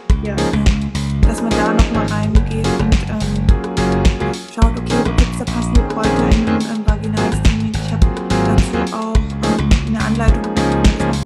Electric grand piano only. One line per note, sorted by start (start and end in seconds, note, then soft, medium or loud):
0.37 0.47 F3 medium
0.37 0.47 A#3 medium
0.37 0.47 C#4 medium
0.37 0.47 D#4 medium
0.37 0.47 G#4 loud
1.23 1.48 F3 medium
1.23 1.48 A#3 medium
1.23 1.48 C#4 medium
1.23 1.48 D#4 medium
1.23 1.48 G#4 medium
1.50 1.90 F3 medium
1.50 1.90 A#3 medium
1.50 1.91 C#4 medium
1.50 1.91 D#4 medium
1.50 1.91 G#4 loud
1.94 2.02 F3 loud
1.94 2.02 A#3 medium
1.94 2.02 C#4 medium
1.94 2.03 D#4 medium
1.94 2.03 G#4 loud
2.64 2.73 F#3 medium
2.64 2.74 A#3 medium
2.64 2.74 C#4 medium
2.64 2.74 F4 medium
2.64 2.74 G#4 loud
3.48 3.74 F#3 medium
3.48 3.74 A#3 medium
3.48 3.74 C#4 medium
3.48 3.74 F4 medium
3.48 3.74 G#4 medium
3.77 4.17 F#3 medium
3.77 4.17 A#3 medium
3.77 4.17 C#4 medium
3.77 4.17 F4 medium
3.77 4.17 G#4 loud
4.20 4.29 F#3 loud
4.20 4.29 A#3 medium
4.20 4.29 C#4 medium
4.20 4.29 F4 medium
4.20 4.29 G#4 loud
4.90 5.00 D#3 medium
4.90 5.00 A#3 medium
4.90 5.00 C4 medium
4.90 5.00 C#4 medium
4.90 5.00 G#4 loud
5.75 6.00 D#3 medium
5.75 6.00 A#3 medium
5.75 6.01 C4 medium
5.75 6.01 C#4 medium
5.75 6.01 G#4 medium
6.04 6.43 D#3 loud
6.04 6.44 A#3 medium
6.04 6.44 C4 medium
6.04 6.44 C#4 medium
6.04 6.44 G#4 loud
6.47 6.55 D#3 loud
6.47 6.55 A#3 medium
6.47 6.56 C4 medium
6.47 6.56 C#4 medium
6.47 6.56 G#4 loud
7.17 7.26 F#3 medium
7.17 7.26 A#3 medium
7.17 7.27 C4 medium
7.17 7.27 F4 medium
7.17 7.27 G#4 loud
8.02 8.27 F#3 medium
8.02 8.27 A#3 medium
8.02 8.27 C4 medium
8.02 8.27 F4 medium
8.02 8.27 G#4 medium
8.30 8.70 F#3 medium
8.30 8.70 A#3 medium
8.30 8.70 C4 medium
8.30 8.70 F4 medium
8.30 8.70 G#4 loud
8.73 8.82 F#3 loud
8.73 8.82 A#3 medium
8.73 8.82 C4 medium
8.73 8.82 F4 medium
8.73 8.82 G#4 loud
9.43 9.52 F3 medium
9.43 9.53 A#3 medium
9.43 9.53 C#4 medium
9.43 9.53 D#4 medium
9.43 9.53 G#4 loud
10.28 10.53 F3 medium
10.28 10.53 A#3 medium
10.28 10.53 C#4 medium
10.28 10.54 D#4 medium
10.28 10.54 G#4 medium
10.56 10.96 F3 medium
10.56 10.96 A#3 medium
10.56 10.96 C#4 medium
10.56 10.96 D#4 medium
10.56 10.96 G#4 loud
10.99 11.08 F3 loud
10.99 11.08 A#3 medium
10.99 11.08 C#4 medium
10.99 11.08 D#4 medium
10.99 11.08 G#4 loud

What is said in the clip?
Ja. Ähm, dass man da nochmal reingeht und ähm, schaut, okay, wo gibt es da passende Kräuter in einem ähm, Vaginalsteaming? Ich habe dazu auch ähm, eine Anleitung gemacht, wie man das macht.